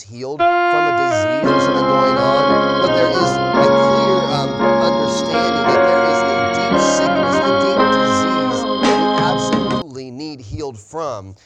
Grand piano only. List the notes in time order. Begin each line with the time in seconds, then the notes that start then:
1.42 C#3 G#3 C4 F4
1.47 C5
2.48 G#3 C#4 F4 D#5
3.53 C#3 A#3 F4 G#4 C#5
4.59 A#3 F4 G#4
4.64 C#5
5.64 A#3 F4 F#4
5.68 C5
5.75 C#5
6.70 D#3 G3 C#4 F4 C5
7.75 G#2 G#3 C4 D#4
7.79 C5
8.81 G#3 C4 D#4 G#4